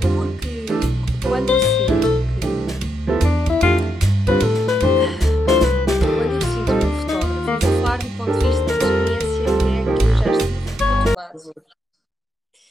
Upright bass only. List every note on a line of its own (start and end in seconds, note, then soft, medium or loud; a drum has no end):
0.02 0.41 F2 medium
0.42 0.81 D2 medium
0.82 1.21 B1 medium
1.22 1.61 C2 medium
1.62 2.01 A1 medium
2.02 2.41 B1 medium
2.41 2.80 C2 medium
2.82 3.21 D2 medium
3.22 3.60 E2 medium
3.62 4.01 F2 medium
4.02 4.41 G2 medium
4.42 4.80 A2 loud
4.82 5.20 F2 medium
5.22 5.60 D2 medium
5.61 6.00 C2 medium
6.01 6.40 D#2 medium
6.41 6.80 A#1 medium
6.82 7.20 D2 medium
7.22 7.60 D#2 medium
7.62 8.00 F2 medium
8.02 8.40 G2 medium
8.41 8.79 D#2 medium
8.81 9.19 F2 medium
9.20 9.59 D2 medium
9.60 9.99 C2 medium
10.00 10.24 A1 medium
10.27 muted upright bass stroke soft
10.41 10.79 F1 medium
10.79 11.15 G1 medium